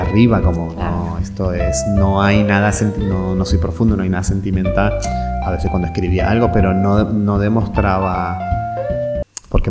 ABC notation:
X:1
M:4/4
L:1/8
Q:"Swing" 1/4=156
K:Gmix
V:1 name="Clean electric guitar"
B3 z4 z | e2 d d c _B2 =B- | B3 z4 z | d d f2 g g2 z |
f4 z4 | a a ^f =f2 d3 |]
V:2 name="Upright bass" clef=bass
E,, F,, E,,2 G,,2 G,, G,, | C,,2 E,,2 G,,2 A,, _B,, | G,,, F,, E,,2 G,,2 G,, G,, | G,,,2 B,,,2 D,,2 E,, F,, |
E,, F,, E,,2 G,,2 G,, G,, | D,,2 ^F,,2 A,,2 B,, B,,, |]